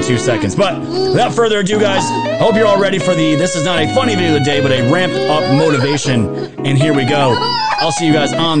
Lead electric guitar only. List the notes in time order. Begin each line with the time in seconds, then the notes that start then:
Already playing: F#4
1.98 A#5
2.25 E5
3.01 C#5
3.78 F#5
4.53 C5
4.77 C#5
6.81 E5
6.95 F#5
7.08 G#5
7.22 B5
7.60 A5
7.73 G#5
7.97 F#5
8.34 E5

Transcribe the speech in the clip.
two seconds. But without further ado, guys, I hope you're all ready for the. This is not a funny video of the day, but a ramp up motivation. And here we go. I'll see you guys on